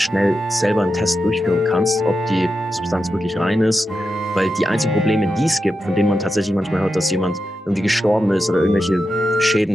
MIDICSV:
0, 0, Header, 1, 4, 480
1, 0, Start_track
1, 0, Tempo, 546946
1, 40, Time_signature, 7, 3, 24, 8
1, 8406, End_track
2, 0, Start_track
2, 0, Title_t, "Flute"
2, 0, Program_c, 0, 73
2, 51, Note_on_c, 0, 81, 92
2, 773, Note_on_c, 0, 82, 99
2, 786, Note_off_c, 0, 81, 0
2, 1248, Note_off_c, 0, 82, 0
2, 1252, Note_on_c, 0, 77, 88
2, 1499, Note_on_c, 0, 79, 92
2, 1512, Note_off_c, 0, 77, 0
2, 1737, Note_on_c, 0, 81, 96
2, 1750, Note_off_c, 0, 79, 0
2, 3171, Note_off_c, 0, 81, 0
2, 3413, Note_on_c, 0, 84, 116
2, 4151, Note_on_c, 0, 80, 92
2, 4164, Note_off_c, 0, 84, 0
2, 4396, Note_on_c, 0, 79, 89
2, 4409, Note_off_c, 0, 80, 0
2, 5100, Note_off_c, 0, 79, 0
2, 5113, Note_on_c, 0, 79, 81
2, 5546, Note_off_c, 0, 79, 0
2, 5816, Note_on_c, 0, 80, 76
2, 6296, Note_on_c, 0, 84, 87
2, 6309, Note_off_c, 0, 80, 0
2, 6650, Note_off_c, 0, 84, 0
2, 7010, Note_on_c, 0, 82, 64
2, 7230, Note_off_c, 0, 82, 0
2, 7250, Note_on_c, 0, 84, 82
2, 7491, Note_on_c, 0, 86, 91
2, 7505, Note_off_c, 0, 84, 0
2, 7717, Note_on_c, 0, 88, 89
2, 7730, Note_off_c, 0, 86, 0
2, 7960, Note_off_c, 0, 88, 0
2, 7971, Note_on_c, 0, 89, 105
2, 8406, Note_off_c, 0, 89, 0
2, 8406, End_track
3, 0, Start_track
3, 0, Title_t, "Harp"
3, 0, Program_c, 1, 46
3, 0, Note_on_c, 1, 62, 54
3, 0, Note_on_c, 1, 65, 61
3, 0, Note_on_c, 1, 67, 61
3, 33, Note_on_c, 1, 58, 75
3, 511, Note_on_c, 1, 69, 67
3, 564, Note_off_c, 1, 58, 0
3, 749, Note_off_c, 1, 62, 0
3, 752, Note_on_c, 1, 62, 75
3, 988, Note_off_c, 1, 69, 0
3, 991, Note_on_c, 1, 69, 69
3, 1135, Note_off_c, 1, 67, 0
3, 1230, Note_on_c, 1, 57, 81
3, 1469, Note_off_c, 1, 65, 0
3, 1473, Note_on_c, 1, 65, 75
3, 1712, Note_on_c, 1, 58, 78
3, 1765, Note_off_c, 1, 57, 0
3, 1765, Note_off_c, 1, 69, 0
3, 1955, Note_off_c, 1, 65, 0
3, 1959, Note_on_c, 1, 65, 73
3, 2193, Note_off_c, 1, 62, 0
3, 2197, Note_on_c, 1, 62, 69
3, 2433, Note_off_c, 1, 65, 0
3, 2436, Note_on_c, 1, 65, 73
3, 2678, Note_on_c, 1, 57, 79
3, 2731, Note_off_c, 1, 58, 0
3, 3156, Note_on_c, 1, 64, 75
3, 3209, Note_off_c, 1, 65, 0
3, 3396, Note_on_c, 1, 56, 82
3, 3449, Note_off_c, 1, 57, 0
3, 3884, Note_on_c, 1, 67, 73
3, 4123, Note_on_c, 1, 60, 83
3, 4366, Note_on_c, 1, 68, 75
3, 4419, Note_off_c, 1, 67, 0
3, 4596, Note_off_c, 1, 56, 0
3, 4606, Note_on_c, 1, 56, 88
3, 4653, Note_off_c, 1, 62, 0
3, 4848, Note_on_c, 1, 67, 76
3, 4900, Note_off_c, 1, 68, 0
3, 5086, Note_off_c, 1, 60, 0
3, 5089, Note_on_c, 1, 60, 89
3, 5330, Note_off_c, 1, 67, 0
3, 5334, Note_on_c, 1, 67, 70
3, 5448, Note_off_c, 1, 64, 0
3, 5571, Note_on_c, 1, 63, 69
3, 5803, Note_off_c, 1, 67, 0
3, 5806, Note_on_c, 1, 67, 78
3, 6041, Note_off_c, 1, 60, 0
3, 6044, Note_on_c, 1, 60, 72
3, 6523, Note_off_c, 1, 67, 0
3, 6527, Note_on_c, 1, 67, 66
3, 6760, Note_on_c, 1, 58, 81
3, 6808, Note_off_c, 1, 56, 0
3, 7243, Note_on_c, 1, 69, 63
3, 7296, Note_off_c, 1, 58, 0
3, 7482, Note_on_c, 1, 62, 82
3, 7534, Note_off_c, 1, 63, 0
3, 7717, Note_off_c, 1, 69, 0
3, 7721, Note_on_c, 1, 69, 68
3, 7959, Note_on_c, 1, 57, 86
3, 8202, Note_on_c, 1, 65, 69
3, 8406, Note_off_c, 1, 57, 0
3, 8406, Note_off_c, 1, 60, 0
3, 8406, Note_off_c, 1, 62, 0
3, 8406, Note_off_c, 1, 65, 0
3, 8406, Note_off_c, 1, 67, 0
3, 8406, Note_off_c, 1, 69, 0
3, 8406, End_track
4, 0, Start_track
4, 0, Title_t, "Cello"
4, 0, Program_c, 2, 42
4, 35, Note_on_c, 2, 46, 81
4, 674, Note_off_c, 2, 46, 0
4, 750, Note_on_c, 2, 41, 86
4, 1179, Note_off_c, 2, 41, 0
4, 1234, Note_on_c, 2, 46, 83
4, 1450, Note_off_c, 2, 46, 0
4, 1718, Note_on_c, 2, 46, 93
4, 2357, Note_off_c, 2, 46, 0
4, 2438, Note_on_c, 2, 41, 87
4, 2864, Note_off_c, 2, 41, 0
4, 2912, Note_on_c, 2, 45, 83
4, 3129, Note_off_c, 2, 45, 0
4, 3398, Note_on_c, 2, 44, 102
4, 4036, Note_off_c, 2, 44, 0
4, 4116, Note_on_c, 2, 51, 93
4, 4543, Note_off_c, 2, 51, 0
4, 4595, Note_on_c, 2, 44, 83
4, 4811, Note_off_c, 2, 44, 0
4, 5082, Note_on_c, 2, 44, 96
4, 5718, Note_off_c, 2, 44, 0
4, 5807, Note_on_c, 2, 51, 77
4, 6229, Note_off_c, 2, 51, 0
4, 6286, Note_on_c, 2, 44, 70
4, 6497, Note_off_c, 2, 44, 0
4, 6758, Note_on_c, 2, 46, 78
4, 7396, Note_off_c, 2, 46, 0
4, 7477, Note_on_c, 2, 41, 85
4, 7903, Note_off_c, 2, 41, 0
4, 7964, Note_on_c, 2, 46, 84
4, 8176, Note_off_c, 2, 46, 0
4, 8406, End_track
0, 0, End_of_file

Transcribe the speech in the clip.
schnell selber einen Test durchführen kannst, ob die Substanz wirklich rein ist. Weil die einzigen Probleme, die es gibt, von denen man tatsächlich manchmal hört, dass jemand irgendwie gestorben ist oder irgendwelche Schäden